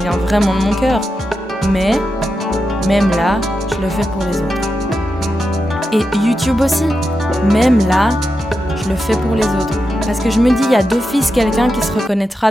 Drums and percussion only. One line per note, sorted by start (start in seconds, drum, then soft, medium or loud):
0.00 shaker soft
0.11 kick loud
0.11 shaker soft
0.41 high bongo soft
0.41 high conga medium
0.41 low woodblock medium
0.41 shaker medium
0.60 high conga medium
0.60 shaker soft
0.72 shaker soft
1.02 shaker medium
1.19 kick medium
1.19 shaker soft
1.32 cross-stick medium
1.32 low woodblock medium
1.32 shaker soft
1.50 high bongo medium
1.62 kick loud
1.62 high conga medium
1.62 low conga medium
1.62 shaker medium
1.80 shaker soft
1.92 high conga medium
1.92 shaker soft
2.21 low conga medium
2.21 low woodblock medium
2.21 shaker medium
2.41 shaker soft
2.53 shaker soft
2.81 high bongo soft
2.81 high conga medium
2.81 low conga medium
2.81 shaker medium
3.00 high conga medium
3.00 shaker soft
3.12 low woodblock medium
3.12 shaker soft
3.43 shaker medium
3.61 shaker soft
3.72 kick medium
3.72 cross-stick medium
3.72 high conga medium
3.72 shaker soft
3.90 low conga medium
4.02 kick loud
4.02 low woodblock medium
4.02 shaker medium
4.21 shaker soft
4.33 shaker soft
4.63 shaker medium
4.80 shaker soft
4.92 kick loud
4.92 low woodblock medium
4.92 shaker soft
5.21 high bongo soft
5.21 high conga medium
5.21 shaker medium
5.40 high conga medium
5.40 shaker soft
5.53 shaker soft
5.82 low woodblock medium
5.82 shaker medium
6.00 kick medium
6.00 shaker soft
6.13 cross-stick medium
6.13 shaker soft
6.30 high bongo soft
6.42 kick medium
6.42 high conga medium
6.42 low conga medium
6.42 shaker medium
6.61 shaker soft
6.72 high conga medium
6.72 low woodblock medium
6.72 shaker soft
7.02 low conga medium
7.02 shaker medium
7.21 shaker soft
7.33 shaker soft
7.50 shaker soft
7.61 high bongo soft
7.61 high conga medium
7.61 low conga medium
7.61 low woodblock medium
7.61 shaker medium
7.80 high conga medium
7.80 shaker soft
7.92 shaker soft
8.10 shaker soft
8.22 shaker medium
8.39 kick medium
8.39 shaker soft
8.51 kick loud
8.51 cross-stick medium
8.51 high conga medium
8.51 low woodblock medium
8.51 shaker soft
8.69 low conga medium
8.82 kick loud
8.82 shaker medium
9.00 shaker soft
9.13 shaker soft
9.41 low woodblock medium
9.41 shaker medium
9.60 shaker soft
9.71 kick loud
9.71 shaker soft
10.01 high bongo soft
10.01 high conga medium
10.01 low woodblock medium
10.01 shaker medium
10.19 high conga medium
10.19 shaker soft
10.32 shaker soft
10.63 shaker medium
10.79 kick medium
10.79 shaker soft
10.92 cross-stick medium
10.92 low woodblock medium
10.92 shaker soft
11.09 high bongo soft
11.20 kick medium
11.20 high conga medium
11.20 low conga medium
11.20 shaker medium
11.41 shaker soft
11.51 high conga medium
11.51 shaker soft
11.82 low conga medium
11.82 low woodblock medium
11.82 shaker medium
12.01 shaker soft